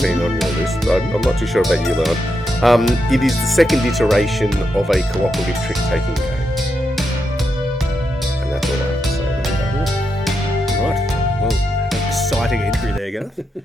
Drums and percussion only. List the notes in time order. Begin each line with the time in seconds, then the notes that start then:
0.00 tambourine
0.41 snare, tambourine
0.82 kick, floor tom, tambourine
1.23 kick, floor tom
1.65 tambourine
2.05 snare, tambourine
2.47 floor tom, tambourine
2.88 floor tom, tambourine
3.29 tambourine
3.69 snare, tambourine
4.11 floor tom, tambourine
4.52 kick, floor tom
4.93 kick, tambourine
5.14 floor tom
5.34 snare, tambourine
5.75 floor tom, tambourine
6.16 kick, floor tom, tambourine
6.57 tambourine
6.98 snare, tambourine
7.39 kick, floor tom, tambourine
7.81 kick, floor tom
8.22 tambourine
8.63 snare, tambourine
9.04 floor tom, tambourine
9.45 floor tom, tambourine
9.86 tambourine
10.27 snare, tambourine
10.68 floor tom, tambourine
11.09 floor tom
11.50 kick, tambourine
11.91 snare, tambourine
12.33 floor tom, tambourine
12.73 kick, floor tom, tambourine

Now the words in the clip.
being on your list. I, mm-hmm. I'm not too sure about you, Leon. Um, it is the second iteration of a cooperative trick taking game, and that's all I have to say about that. Right. Well, an exciting entry there, Gareth.